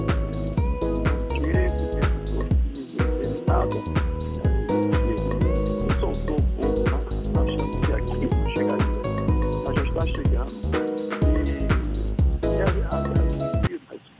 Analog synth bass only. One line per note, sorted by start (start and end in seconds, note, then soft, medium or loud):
0.00 0.52 G#1 loud
0.57 0.74 C#2 medium
0.82 1.24 G#1 medium
1.30 1.84 C#2 loud
1.92 2.45 G#1 medium
2.51 2.60 B1 loud
3.24 3.33 G#1 medium
3.48 3.78 G#1 medium
3.86 4.39 D#1 medium
4.45 4.62 G#1 medium
4.69 5.11 G#2 medium
5.17 5.72 G#1 loud
5.80 6.32 D#1 medium
6.38 6.47 F#1 medium
6.62 6.71 G#1 loud
6.76 6.83 G#1 medium
7.11 7.20 G#1 loud
7.25 7.31 G#1 medium
7.35 7.65 G#1 loud
7.73 8.26 D#1 medium
8.32 8.49 G#1 medium
8.56 8.98 G#2 medium
9.04 9.59 G#1 loud
9.67 10.19 D#1 medium
10.25 10.34 F#1 loud
10.63 10.74 D#2 medium
11.22 11.52 C#2 loud
11.60 12.13 G#1 medium
12.19 12.36 C#2 medium
12.43 12.86 G#1 medium
12.91 13.46 C#2 loud
13.54 13.67 G#1 medium